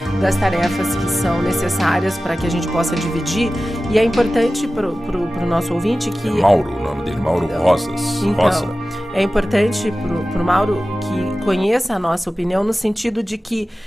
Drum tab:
RD |xxxxxxxx|xxxxxxxx|--------|--------|
TB |--x---x-|--x---x-|--------|--------|
SD |--o---o-|--o---o-|--------|--------|
BD |o--oo---|o---oo--|--------|--------|

RD |--------|
TB |--------|
SD |--------|
BD |--------|